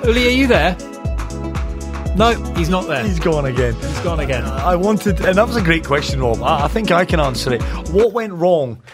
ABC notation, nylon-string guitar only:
X:1
M:4/4
L:1/16
Q:"Swing 16ths" 1/4=119
K:C#m
V:1 name="Nylon-string guitar"
E z3 C z C z e E z E z4 | e E E B, e z E z F B z C z2 C B, | C z3 B, z B, z c C z C z4 | c C C G, c z C z E G z B, C z2 C |]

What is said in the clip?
Uli, are you there? No, he's not there. He's gone again. He's gone again. Uh, I wanted, and that was a great question, Rob. I, I think I can answer it. What went wrong?